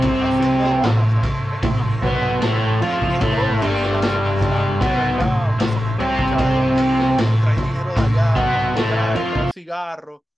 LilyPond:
<<
  \new Staff \with { instrumentName = "Transistor combo organ" } { \time 4/4 \key a \minor \tempo 4 = 76 <a e'' c'''>1~ | <a e'' c'''>1~ | <a e'' c'''>1 | }
  \new Staff \with { instrumentName = "Overdriven electric guitar" } { \clef bass \time 4/4 \key a \minor <c c'>4 a,8 r8 a,8 <b, b>8 <a, a>8 <f f'>8 | <a, a>8 <g, g>4. <b, b>8 a,8 a,8 <c c'>8~ | <c c'>4 a,8 r8 a,8 <b, b>8 <a, a>8 <f f'>8 | }
  \new Staff \with { instrumentName = "Picked electric bass" } { \clef bass \time 4/4 \key a \minor c,4 a,,8 r8 a,,8 b,,8 a,,8 f,8 | a,,8 g,,4. b,,8 a,,8 a,,8 c,8~ | c,4 a,,8 r8 a,,8 b,,8 a,,8 f,8 | }
  \new DrumStaff \with { instrumentName = "Drums" } \drummode { \time 4/4 <bd cymr>8 cymr16 sn16 <cymr sn>8 <bd cymr>8 <bd cymr>8 <bd cymr>8 <cymr sn>8 cymr16 bd16 | <bd cymr>8 cymr16 sn16 <cymr sn>8 <bd cymr>8 <bd cymr>8 <bd cymr>8 <cymr sn>8 cymr16 bd16 | <bd cymr>8 cymr16 sn16 <cymr sn>8 <bd cymr>8 <bd cymr>8 <bd cymr>8 <cymr sn>8 cymr16 bd16 | }
>>